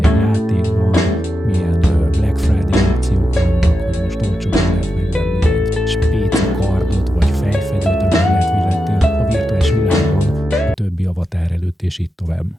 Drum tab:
HH |xxxxxxxxxxxx|xxxxxxxxxxxx|xxxxxxxxxxxx|
SD |---o-----o-o|---o-----o--|---o----oo-o|
BD |o-----o-o---|o-----o-o---|o-----o-o---|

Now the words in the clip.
egy játékban, milyen Black Friday akciók vannak, hogy most olcsóbban lehet megvenni egy spéci kardot, vagy fejfedőt, amivel lehet a virtuális világban a többi avatár előtt, és így tovább.